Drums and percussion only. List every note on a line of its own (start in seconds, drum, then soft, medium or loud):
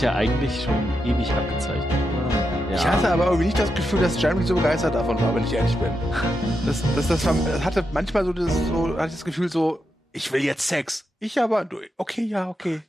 0.26 taiko medium
0.47 taiko low medium
0.67 taiko loud
1.29 taiko medium
1.70 taiko low medium
2.32 taiko medium
2.52 taiko low medium
2.73 taiko low medium
2.94 taiko medium
3.55 taiko medium
3.75 taiko low medium
3.96 taiko loud
4.57 taiko medium
4.99 taiko low medium
5.60 taiko medium
5.81 taiko low medium
6.01 taiko low medium
6.22 taiko medium
6.42 taiko high medium
6.63 taiko high medium
6.84 taiko mid medium
7.04 taiko low loud
7.25 taiko loud
8.48 taiko loud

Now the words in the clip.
ja eigentlich schon ewig abgezeichnet, oder? Ja. Ich hatte aber irgendwie nicht das Gefühl, dass Jeremy so begeistert davon war, wenn ich ehrlich bin. Das, das, das, war, das hatte manchmal so das, so, hatte ich das Gefühl so, ich will jetzt Sex. Ich aber, du, okay, ja, okay,